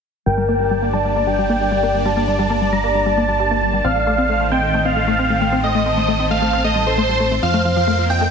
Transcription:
0.26 G1 G3 A#3 D4 A#4 D5 G5 A5
0.37 G3
0.49 A#3 G5
0.60 G3
0.71 G3
0.82 A#3
0.93 G3 D5 A5
1.05 G3
1.16 A#3
1.27 G3 G5
1.38 G3
1.49 A#3 G5
1.61 G3 D5
1.72 G3
1.83 A#3
1.94 G3
2.05 G3 A5
2.17 A#3
2.28 G3 D5 A5
2.39 G3
2.50 A#3
2.62 G3
2.73 G3 A#5
2.84 A#3
2.95 G3
3.06 G3 A5
3.17 A#3
3.28 G3 A5
3.40 G3
3.51 A#3
3.62 G3
3.73 G3
3.84 A1 D#3 A3 C4 C5 D5 F5
3.96 A3
4.07 A3 F5
4.18 C4
4.29 A3
4.41 A3
4.52 C4 D#5 G5
4.63 A3
4.74 A3
4.85 C4 F5
4.96 A3
5.07 A3 F5
5.19 C4 G5
5.30 A3
5.41 A3
5.52 C4
5.63 A3 D#5
5.75 A3
5.86 C4 D#5 A5
5.97 A3
6.08 A3
6.20 C4
6.31 A3 F5
6.42 A3
6.53 C4
6.64 A3 D#5
6.76 G3
6.87 A4 C5
6.98 A3
7.09 G3
7.20 A3
7.31 A3
7.43 F2 F3 A#3 A#4 C5 F5
7.54 A3
7.65 F3 F5
7.76 F3
7.87 A3
7.99 F3
8.10 F3 D#5 G5
8.21 A3

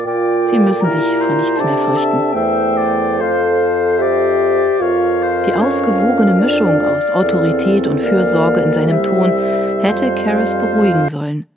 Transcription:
0.05 A#2 F4 A#4 D5 G5
0.45 A4
0.80 E4 G4 A#4 A#5
1.21 C5
1.56 C3 D4 A4 D5 A5
1.97 E5
2.33 E2 A3 C5 E5 G5
2.77 D5
3.19 F2 A4 C5 F5
3.98 G4 C5 D5 E5
4.80 F2 F4 A#4 C#5 F5
5.22 C5
5.60 C#4 C#5 F5
6.00 F5
6.39 F2 D4 D5
7.21 E2 C4 A4
7.63 A4
8.01 D2 A#3 D5 F5
8.05 A#4
8.88 C2 G3 E5
8.92 C5 E5
9.85 F2 G3 C5 F5
10.85 F3 F5

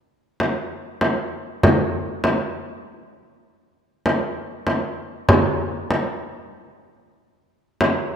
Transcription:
0.40 frame drum
1.01 frame drum
1.63 frame drum
2.24 frame drum
4.06 frame drum
4.67 frame drum
5.29 frame drum
5.91 frame drum
7.81 frame drum

